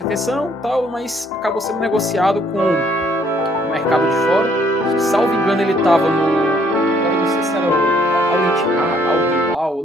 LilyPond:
<<
  \new Staff \with { instrumentName = "Upright piano" } { \time 6/8 \key c \major \tempo 4. = 63 << { r2 <e'' c'''>16 <d'' b''>16 <b' g''>16 <g' e''>16~ | <g' e''>16 r2 <b' g''>16 <cis'' a''>16 <e'' cis'''>16~ | <e'' cis'''>16 r2 r8. | r2. |
r2. | } \\ { <c' g' b' e''>2. | <cis' g' a' e''>2. | <c' g' b' e''>4 r8 <c g' b' g''>4 r8 | <a e' g' c'' cis''>4 r8 <a e' g' cis''>4 r8 |
<a d' e' f' c''>4 r8 <a d' f' b'>4 r8 | } >> }
  \new Staff \with { instrumentName = "Upright piano" } { \clef bass \time 6/8 \key c \major <c, c>2. | <a,, a,>2. | c4. r4. | a,4. r4. |
d4. r4. | }
  \new Staff \with { instrumentName = "Horn section" } { \time 6/8 \key c \major << { r2. | r4 cis''4 a'4 | b'4. g'4. | g'4. a'4 r8 |
c''4 g'8 a'4 a'8 | } \\ { r2. | r4 <e' g'>4 <cis' e'>4 | <e' g'>4. <b e'>4. | <cis' e'>4. <cis' e'>4. |
<f' a'>4. <c' f'>4. | } >> }
  \new Staff \with { instrumentName = "Tonewheel organ" } { \time 6/8 \key c \major r2. | r2. | <c g e' b'>2. | <g cis' e' a'>2. |
<f c' d' a'>2. | }
>>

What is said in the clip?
atenção, tal, mas acabou sendo negociado com o mercado de fora Salvo engano, ele estava no. Agora não sei se era o Al Ittihad, Al Hilal,